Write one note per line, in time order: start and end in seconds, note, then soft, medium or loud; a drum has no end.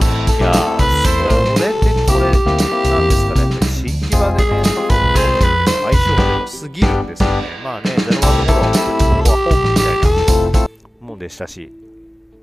0.01 0.29 A1 loud
0.01 0.29 A3 medium
0.01 0.30 C4 medium
0.01 0.30 E4 medium
0.01 0.30 A4 medium
0.01 kick loud
0.01 crash medium
0.01 tambourine medium
0.27 0.52 A4 medium
0.27 kick medium
0.27 closed hi-hat medium
0.27 tambourine medium
0.40 0.59 B1 medium
0.40 0.59 A3 medium
0.40 0.59 C4 medium
0.40 0.59 E4 medium
0.40 0.59 G4 medium
0.40 snare soft
0.53 0.82 A4 medium
0.53 snare loud
0.53 closed hi-hat medium
0.53 tambourine medium
0.66 1.40 A3 medium
0.66 1.41 C4 medium
0.66 1.40 E4 medium
0.66 1.41 A4 medium
0.79 0.88 C2 medium
0.79 1.08 B4 medium
0.79 kick medium
0.79 closed hi-hat medium
0.79 tambourine medium
0.92 1.01 D2 medium
1.05 1.23 E2 loud
1.05 1.41 E4 loud
1.05 1.41 A4 medium
1.05 1.41 C5 loud
1.05 1.57 C5 loud
1.05 kick loud
1.05 closed hi-hat medium
1.05 tambourine medium
1.30 1.58 A2 loud
1.30 kick medium
1.30 closed hi-hat medium
1.30 tambourine medium
1.44 snare soft
1.56 2.11 A4 loud
1.56 snare loud
1.56 closed hi-hat medium
1.56 tambourine medium
1.82 1.91 A1 medium
1.82 kick loud
1.82 open hi-hat medium
1.82 tambourine medium
1.95 2.04 B1 medium
1.95 snare soft
2.07 2.35 C2 loud
2.07 2.35 A#3 medium
2.07 2.36 C4 medium
2.07 2.35 E4 medium
2.07 2.36 G4 medium
2.07 2.34 G4 medium
2.07 kick loud
2.07 closed hi-hat medium
2.07 tambourine loud
2.33 3.84 G4 medium
2.33 kick loud
2.33 closed hi-hat medium
2.33 tambourine medium
2.46 2.64 D2 medium
2.46 2.65 A#3 medium
2.46 2.65 C4 medium
2.46 2.65 E4 medium
2.46 2.65 G4 medium
2.46 snare soft
2.59 snare loud
2.59 closed hi-hat medium
2.59 tambourine loud
2.72 3.46 A#3 medium
2.72 3.46 C4 medium
2.72 3.46 E4 medium
2.72 3.46 G4 medium
2.85 2.94 C2 medium
2.85 closed hi-hat medium
2.85 tambourine medium
2.97 3.12 E2 loud
3.10 3.29 G1 loud
3.10 kick loud
3.10 closed hi-hat medium
3.10 tambourine medium
3.36 3.54 C3 loud
3.36 kick medium
3.36 closed hi-hat medium
3.36 tambourine medium
3.50 snare soft
3.61 3.80 C2 loud
3.61 snare loud
3.61 closed hi-hat medium
3.61 tambourine medium
3.87 4.06 D2 medium
3.87 open hi-hat soft
3.87 tambourine medium
4.02 snare soft
4.12 4.41 F1 loud
4.12 4.41 G#3 medium
4.12 4.41 C4 medium
4.12 4.41 F4 medium
4.12 4.41 G#4 loud
4.12 kick loud
4.12 closed hi-hat medium
4.12 tambourine loud
4.12 muted conga medium
4.39 4.63 G#4 medium
4.39 kick loud
4.39 closed hi-hat medium
4.39 tambourine medium
4.51 4.70 G1 medium
4.51 4.70 G#3 medium
4.51 4.70 C4 medium
4.51 4.70 F4 medium
4.51 4.70 G#4 medium
4.63 4.91 G#4 medium
4.63 snare loud
4.63 closed hi-hat medium
4.63 tambourine loud
4.63 high conga medium
4.77 5.51 G#3 medium
4.77 5.51 C4 medium
4.77 5.51 F4 medium
4.77 4.83 G4 medium
4.84 5.55 G#4 medium
4.90 4.99 G#1 medium
4.90 5.18 B4 loud
4.90 kick medium
4.90 closed hi-hat medium
4.90 tambourine medium
5.02 5.12 B1 medium
5.02 low conga medium
5.15 5.34 C2 loud
5.15 5.52 C4 loud
5.15 5.52 F4 loud
5.15 5.52 G#4 loud
5.15 5.45 C5 loud
5.15 kick medium
5.15 closed hi-hat loud
5.15 tambourine medium
5.15 muted conga medium
5.41 5.69 F2 medium
5.41 5.67 B4 loud
5.41 kick medium
5.41 closed hi-hat medium
5.41 tambourine medium
5.41 muted conga soft
5.66 5.95 C5 loud
5.66 snare loud
5.66 closed hi-hat medium
5.66 tambourine medium
5.66 high conga medium
5.92 6.02 F1 loud
5.92 6.44 B4 loud
5.92 kick medium
5.92 closed hi-hat medium
5.92 tambourine medium
5.92 high conga medium
6.05 6.15 F#1 medium
6.05 snare soft
6.18 6.35 G1 loud
6.18 6.36 G3 loud
6.18 6.36 B3 loud
6.18 6.36 D4 medium
6.18 6.36 G4 loud
6.18 kick loud
6.18 snare loud
6.18 crash medium
6.82 6.99 G1 loud
6.82 7.00 G3 loud
6.82 7.00 B3 loud
6.82 7.00 D4 loud
6.82 7.00 G4 loud
6.82 kick loud
6.82 snare loud
7.20 7.38 G1 loud
7.20 7.38 G3 loud
7.20 7.38 B3 loud
7.20 7.38 D4 loud
7.20 7.38 G4 medium
7.20 kick loud
7.20 snare loud
7.20 crash medium
7.85 snare medium
7.98 snare medium
8.10 snare medium
8.22 8.51 C2 loud
8.22 8.41 A3 medium
8.22 8.42 C4 medium
8.22 8.42 E4 medium
8.22 8.42 G4 medium
8.22 8.41 A4 medium
8.22 kick loud
8.22 crash medium
8.22 tambourine loud
8.22 muted conga medium
8.48 9.23 A3 medium
8.48 9.23 C4 medium
8.48 9.23 E4 medium
8.48 9.23 G4 medium
8.48 9.23 A4 loud
8.48 kick loud
8.48 closed hi-hat medium
8.48 tambourine medium
8.48 muted conga soft
8.61 8.71 A1 medium
8.61 snare soft
8.73 9.22 E4 medium
8.73 snare loud
8.73 closed hi-hat medium
8.73 tambourine loud
8.73 high conga medium
8.87 muted picked electric bass stroke soft
8.99 9.28 C2 medium
8.99 kick loud
8.99 closed hi-hat medium
8.99 tambourine medium
9.12 low conga medium
9.21 9.30 A4 medium
9.25 9.78 G4 loud
9.25 kick medium
9.25 closed hi-hat loud
9.25 tambourine medium
9.25 muted conga medium
9.51 9.60 B1 loud
9.51 kick medium
9.51 closed hi-hat medium
9.51 tambourine medium
9.51 muted conga soft
9.64 9.92 A1 medium
9.64 snare soft
9.76 10.02 G4 loud
9.76 snare loud
9.76 closed hi-hat medium
9.76 tambourine loud
9.76 high conga medium
10.03 10.21 E1 medium
10.03 10.51 A4 loud
10.03 kick loud
10.03 closed hi-hat medium
10.03 tambourine medium
10.03 high conga medium
10.16 snare soft
10.28 10.56 F1 loud
10.28 10.47 A3 medium
10.28 10.47 C4 medium
10.28 10.47 E4 medium
10.28 10.47 F4 medium
10.28 10.47 A4 medium
10.28 kick loud
10.28 closed hi-hat medium
10.28 tambourine loud
10.28 muted conga medium
10.53 10.66 A3 medium
10.53 10.66 C4 medium
10.53 10.66 E4 medium
10.53 10.66 F4 medium
10.53 10.66 A4 medium
10.53 kick medium
10.53 closed hi-hat medium
10.53 tambourine medium
10.53 muted conga soft